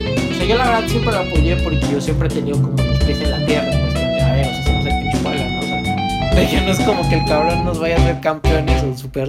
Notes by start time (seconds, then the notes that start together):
Already playing: F#3 B3 E4 G#4
0.05 A2 C5, high conga
0.17 F#3 B3 E4 F#4 C#5, snare, closed hi-hat, low conga
0.30 E4
0.40 A1 G#4, closed hi-hat, high conga, low conga
0.53 B4, muted conga
0.64 F#3 B3 E4 F#4 C#5, closed hi-hat, low conga
0.77 E4, low conga
0.88 G#1 G#4, closed hi-hat, high conga
1.00 G#1 B4
1.12 C#5, closed hi-hat
1.23 muted fretless electric bass stroke, high conga, low conga
1.35 C2 F#3 B3 E4 A4, kick, closed hi-hat, muted conga, low conga
1.48 low conga
1.59 kick, closed hi-hat
1.71 C2, high conga
1.82 B2 F#3 E4 C5, snare, closed hi-hat, low conga
1.94 muted fretless electric bass stroke
2.06 B1, snare, closed hi-hat, high conga, low conga
2.19 muted conga
2.30 F#3 B3 E4 A4, snare, closed hi-hat
2.42 low conga
2.54 C3, closed hi-hat, high conga
2.66 low conga
2.77 C2 D5, closed hi-hat, low conga
2.89 C2, high conga, low conga
3.00 D2 F#3 B3 E4 A4, kick, closed hi-hat, muted conga
3.25 muted fretless electric bass stroke, kick, closed hi-hat, low conga
3.36 D3, high conga
3.47 F#3 B3 E4 A4 E5, snare, closed hi-hat, low conga
3.71 D2 D5, closed hi-hat, high conga, low conga
3.83 muted conga
3.95 F#3 B3 E4 B4 E5, closed hi-hat
4.08 muted fretless electric bass stroke
4.18 C#2, closed hi-hat, high conga
4.32 C#2
4.43 F#5, snare, closed hi-hat
4.54 muted fretless electric bass stroke, high conga, low conga
4.66 G1 F#3 B3 E4 A4, kick, closed hi-hat, muted conga
4.90 kick, closed hi-hat, low conga
5.01 G1, high conga
5.13 F#3 B3 E4 F#4, snare, closed hi-hat, low conga
5.26 F#5, muted fretless electric bass stroke
5.36 F#1, closed hi-hat, high conga, low conga
5.49 muted conga
5.61 F#3 B3 E4 A4, snare, closed hi-hat, low conga
5.73 low conga
5.84 G2, closed hi-hat, high conga
5.98 G5
6.08 G1, closed hi-hat
6.20 G1 E5, high conga, low conga
6.31 A1 F#3 B3 E4 G#4, kick, closed hi-hat, muted conga
6.45 F#5
6.55 muted fretless electric bass stroke, kick, snare, closed hi-hat, low conga
6.67 A2, high conga
6.79 F#3 B3 E4 B4, snare, closed hi-hat, low conga
6.93 G#5
7.02 A1, snare, closed hi-hat, high conga, low conga
7.14 muted conga
7.26 F#3 B3 E4 G#4, snare, closed hi-hat, low conga
7.38 low conga
7.50 G#1, closed hi-hat, high conga
7.62 G#1
7.74 closed hi-hat
7.85 muted fretless electric bass stroke, high conga, low conga
7.96 C2 C4 E4 G4 C5 E5 G5, kick, snare, high conga
8.44 C2 C4 E4 G4 C5 E5 G5, kick, snare, high conga
8.67 C2 C4 E4 G4 C5 E5 G5, kick, snare, high conga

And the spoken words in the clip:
O sea, yo la verdad siempre lo apoyé porque yo siempre he tenido como los pies en la tierra en cuestión de, a ver, o sea, somos el pinche Puebla, ¿no? O sea, de que no es como que el cabrón nos vaya a ser campeones o super